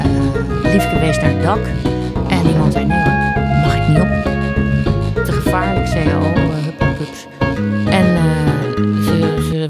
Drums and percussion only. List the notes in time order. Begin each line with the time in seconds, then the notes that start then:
0.05 high conga, low conga, low timbale, short guiro
0.20 high conga, short guiro
0.34 cowbell, long guiro
0.50 high conga
0.65 high conga, short guiro
0.80 short guiro
0.95 cowbell, high conga, low conga, long guiro
1.25 high conga, short guiro
1.40 high conga, short guiro
1.55 cowbell, long guiro
1.71 high conga
1.85 high conga, short guiro
2.01 short guiro
2.16 cowbell, high conga, low conga, high timbale, long guiro
2.26 high timbale
2.31 high conga
2.36 high timbale
2.45 high conga, low conga, low timbale, short guiro
2.56 low timbale
2.61 high conga, short guiro
2.66 low timbale
2.76 cowbell, long guiro
2.91 high conga
3.06 high conga, short guiro
3.21 short guiro
3.36 cowbell, high conga, low conga, long guiro
3.51 high conga
3.66 high conga, short guiro
3.81 high conga, short guiro
3.96 cowbell, low conga, long guiro
4.11 high conga
4.26 high conga, short guiro
4.41 short guiro
4.56 cowbell, high conga, low conga, long guiro
4.72 high conga
4.86 high conga, low conga, low timbale, short guiro
5.01 high conga, short guiro
5.16 cowbell, long guiro
5.31 high conga
5.46 high conga, short guiro
5.61 short guiro
5.76 cowbell, high conga, low conga, long guiro
5.92 high conga
6.06 high conga, short guiro
6.21 high conga, short guiro
6.36 high conga, high timbale, long guiro
6.81 high conga, high timbale, long guiro
7.41 high conga, high timbale, long guiro
7.56 high timbale, long guiro
7.87 high conga, high timbale, short guiro
8.02 high conga, high timbale, short guiro
8.17 high timbale, long guiro
8.47 high conga, high timbale, low timbale, short guiro
8.62 high timbale, short guiro
8.77 high timbale, long guiro
9.07 high conga, high timbale, short guiro
9.22 high timbale, short guiro
9.37 high timbale, long guiro